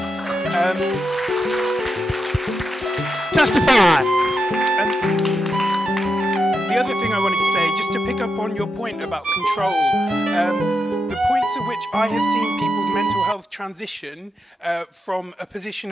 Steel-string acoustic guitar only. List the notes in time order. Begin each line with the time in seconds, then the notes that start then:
Already playing: E2 G3 C#4 G4
0.45 E3 G3
0.80 G4
0.94 D3
1.28 F#4
1.45 A3
1.79 C4
1.96 A2 F#4
2.47 A3 C4
2.82 F#4
2.98 D3
3.32 F#4
3.47 A3
3.83 C4
3.99 A2 F#4
4.51 A3 C4
4.85 F#4
5.01 A2 E3 G3 C#4 G4
5.37 G4
5.52 E3
5.88 G3
6.05 E2 C#4
6.54 E3 G3
6.88 G4
7.04 A2
7.40 G4
7.57 E3
7.90 G3
8.07 E2 C#4
8.59 E3 G3
8.92 E4
9.01 G4
9.08 E2
9.44 G#4
9.59 E3
9.93 G#3
10.10 B2 D4
10.60 E3 G#3
10.92 G#4
11.10 E2
11.43 G#4
11.60 E3
11.94 G#3
12.10 B2 D4
12.61 E3 G#3
12.94 G#4
13.10 A2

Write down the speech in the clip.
Um, Testify! And the other thing I wanted to say, just to pick up on your point about control, um, the points at which I have seen people's mental health transition uh, from a position